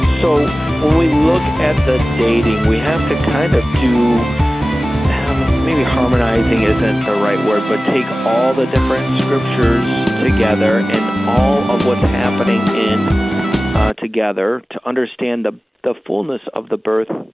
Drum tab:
CC |----------------|----------------|----------------|----------------|
HH |----------------|----------------|----------------|----------------|
SD |----o-------o---|----------------|----------------|----------------|
T2 |------o-------o-|------o------o--|------o------o--|------o------o--|
FT |o--o--o-o-oo-o--|oooo--o-o-oo-o--|oooo--o-o-oo-o--|oooo--o-o-oo-o--|
BD |o-------o-------|o-o-----o-------|o-o-----o-----o-|--o-----o-------|

CC |----------------|x---------------|----------------|----------------|
HH |----------------|x---x---x---x---|x---x---x---x---|x---x---x---x---|
SD |----------------|----o-------o---|----o-------o---|----o-------oo--|
T2 |----------------|----------------|----------------|----------------|
FT |----------------|----------------|----------------|----------------|
BD |----------------|o-------o-----o-|--------o-----o-|--------o-----o-|